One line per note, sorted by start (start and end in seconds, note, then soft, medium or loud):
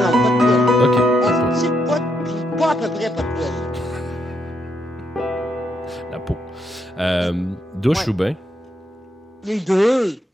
0.00 0.12 B2 loud
0.00 0.39 B3 medium
0.00 0.11 F#5 loud
0.00 0.14 F#6 loud
0.13 0.39 B2 medium
0.13 0.39 B4 medium
0.13 0.41 B5 loud
0.40 0.96 B2 loud
0.40 0.67 D#5 medium
0.40 0.68 D#6 loud
0.67 1.25 B3 medium
0.67 0.95 B4 medium
0.67 0.97 B5 loud
0.97 1.27 B2 medium
0.97 1.26 D#5 medium
0.97 1.27 D#6 loud
1.27 1.87 E3 medium
1.27 2.81 E5 medium
1.27 2.85 E6 medium
1.57 2.19 E4 medium
1.89 2.51 E3 medium
2.20 2.84 E4 medium
2.52 3.16 E3 medium
2.85 3.17 E4 medium
3.18 7.13 E2 medium
3.18 7.13 B2 medium
5.16 8.59 G4 medium
5.16 8.61 B4 medium
5.16 8.61 E5 medium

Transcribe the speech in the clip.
non, non, pas de poêle. Ok, pas de poil. Esti, pas. Puis pas à peu près pas de poêle, là. La peau. Euh, douche Ouais. ou bain? Les deux.